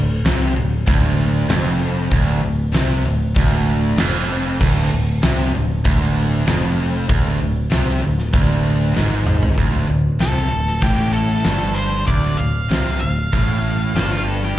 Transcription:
Already playing: picked electric bass D1, distorted electric guitar D2
0.25 picked electric bass C2, distorted electric guitar C3, snare, open hi-hat
0.56 picked electric bass D1, distorted electric guitar D2
0.87 picked electric bass D1, distorted electric guitar D2, kick, open hi-hat
1.48 picked electric bass F1, distorted electric guitar F2, snare, open hi-hat
2.10 picked electric bass D1, distorted electric guitar D2, kick, open hi-hat
2.42 picked electric bass D1, distorted electric guitar D2
2.72 picked electric bass C2, distorted electric guitar C3, snare, open hi-hat
3.04 picked electric bass D1, distorted electric guitar D2
3.35 distorted electric guitar D2, kick, open hi-hat
3.97 picked electric bass F1, distorted electric guitar F2, snare, open hi-hat
4.60 picked electric bass D1, distorted electric guitar D2, kick, crash
4.91 picked electric bass D1, distorted electric guitar D2
5.23 picked electric bass C2, distorted electric guitar C3, snare, open hi-hat
5.53 picked electric bass D1, distorted electric guitar D2
5.85 picked electric bass D1, distorted electric guitar D2, kick, open hi-hat
6.46 picked electric bass F1, distorted electric guitar F2, snare, open hi-hat
7.09 picked electric bass D1, distorted electric guitar D2, kick, open hi-hat
7.40 picked electric bass D1, distorted electric guitar D2
7.70 picked electric bass C2, distorted electric guitar C3, snare, open hi-hat
8.02 picked electric bass D1, distorted electric guitar D2
8.19 snare
8.33 picked electric bass D1, distorted electric guitar D2, kick, open hi-hat
8.95 picked electric bass G#1, distorted electric guitar G#2, snare
9.27 mid tom
9.43 floor tom
9.58 picked electric bass D1, distorted electric guitar D2, kick, open hi-hat
9.88 picked electric bass D1, distorted electric guitar D2
10.20 picked electric bass C2, distorted electric guitar C3, lead electric guitar A4, snare, open hi-hat
10.51 picked electric bass D1, distorted electric guitar D2
10.67 snare
10.81 picked electric bass A1, distorted electric guitar A2, lead electric guitar G4, kick, open hi-hat
11.13 lead electric guitar A4
11.44 picked electric bass G1, distorted electric guitar G2, snare, open hi-hat
11.75 lead electric guitar C5
12.05 picked electric bass D1, distorted electric guitar D2, lead electric guitar D5, kick, open hi-hat
12.37 picked electric bass D1, distorted electric guitar D2, lead electric guitar F5
12.69 picked electric bass C2, distorted electric guitar C3, snare, open hi-hat
13.00 picked electric bass D1, distorted electric guitar D2, lead electric guitar F5
13.33 picked electric bass A1, distorted electric guitar A2, kick, open hi-hat
13.95 picked electric bass G1, distorted electric guitar G2, lead electric guitar A4, snare, open hi-hat
14.12 lead electric guitar F4
14.28 lead electric guitar A4
14.43 lead electric guitar G4, snare

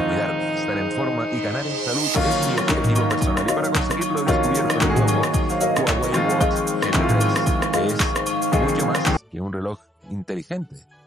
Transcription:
Already playing: grand piano D#3 F3 G#3 C4 F4, alto saxophone D#4, analog synth pad D#4 G#4 C5 D#5
1.10 reverse cymbal
2.14 grand piano D#3 F#3 A#3 C#4 F4, analog synth pad F#3 D#4 C#5 F5, marimba F#4 C#5 D#5 F5, kick, crash, high agogo, shaker
2.31 shaker
2.42 shaker
2.58 cross-stick, high agogo, shaker
2.67 grand piano D#3 F#3 A#3 C#4 D#4, kick, clap, shaker
2.84 mid tom, shaker
2.96 high agogo, shaker
3.11 cross-stick, shaker
3.21 kick, high agogo, shaker
3.37 cross-stick, shaker
3.48 marimba F#4 C#5 D#5 F5, cross-stick, shaker
3.64 shaker
3.75 kick, clap, high agogo, shaker
3.91 cross-stick, shaker
4.01 high agogo, shaker
4.17 shaker
4.26 grand piano D#3 F3 A#3 C#4 F4, marimba F#4 C#5 D#5 F5, analog synth pad D#5, kick, high agogo, shaker
4.34 grand piano F#3
4.43 shaker
4.55 shaker
4.70 cross-stick, high agogo, shaker
4.80 grand piano D#3 F#3 A#3 C#4 F#4, kick, clap, shaker
4.90 grand piano G#4
4.96 mid tom, shaker
5.08 high agogo, shaker
5.23 cross-stick, shaker
5.34 kick, high agogo, shaker
5.50 grand piano C5 F5, shaker
5.61 marimba F#4 C#5 D#5 F5, grand piano A#4 D#5, shaker
5.76 grand piano G#4 C#5, cross-stick, shaker
5.87 kick, clap, high agogo, shaker
6.03 grand piano F4 A#4, shaker
6.13 grand piano D#3 F3 G#3 C4 F4, analog synth pad G#3 D#4 C5 F5, cross-stick, high agogo, shaker
6.30 shaker
6.41 marimba G#4 D#5 F5, kick, high agogo, shaker
6.56 shaker
6.67 shaker
6.82 cross-stick, high agogo, shaker
6.92 grand piano D#3 F3 G#3 C4 E4, kick, clap, shaker
7.02 grand piano F4
7.09 mid tom, shaker
7.21 high agogo, shaker
7.36 cross-stick, shaker
7.46 kick, high agogo, shaker
7.62 cross-stick, shaker
7.73 marimba G#4 D#5 F5, cross-stick, shaker
7.89 shaker
8.00 kick, clap, high agogo, shaker
8.16 cross-stick, shaker
8.26 high agogo, shaker
8.42 shaker
8.52 grand piano D#3 F3 G#3 C4 G#4, marimba G#4 D#5 F5, kick, high agogo, shaker
8.68 shaker
8.79 shaker
8.95 cross-stick, high agogo, shaker
9.05 grand piano D#3 F3 G#3 C4 G4, kick, clap, shaker

